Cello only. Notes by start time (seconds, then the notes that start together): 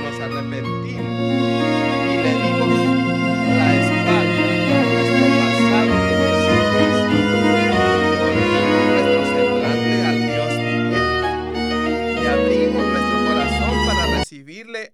Already playing: A#2
0.98 A#3
1.29 C4
1.44 C#4
1.60 D#4
1.92 C#4
2.23 C4
2.39 A3
2.70 A#3
2.84 C4
3.16 A3
3.46 C4
3.76 C#4
3.91 D#4
4.06 F4
4.37 D#4
4.67 C#4
4.83 A#3
5.12 C4
5.28 C#4
5.57 A#3
5.88 A#3
6.19 C#4
6.32 D#4
6.48 F4
6.79 D#4
7.11 D4
7.42 D#4
7.57 F4
7.73 F#4
8.03 D#4
8.35 F4
8.66 D#4
8.97 C#4
9.46 B3
9.62 A#3
10.90 A#3
12.17 G#3
13.41 G#3
14.02 F3